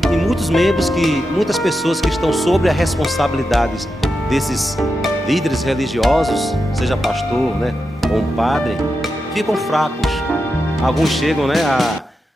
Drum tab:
SD |----r-------r---|----r-------r---|----r-------o-oo|
FT |o--o----o--o----|o--o--o-o--o----|o--o----o--o----|
BD |o-------o-----o-|o-------o-------|o-------o-------|